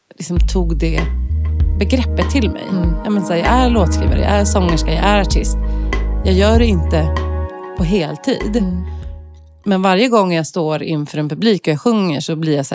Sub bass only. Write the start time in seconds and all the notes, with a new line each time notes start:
0.36 G#1
0.98 B1
1.29 D#2
3.45 B1
3.76 D#2
4.69 G#1
5.31 G#1
5.93 G#1
6.24 D#2
8.41 G#1
8.72 D#2
9.64 G#1
9.82 G#1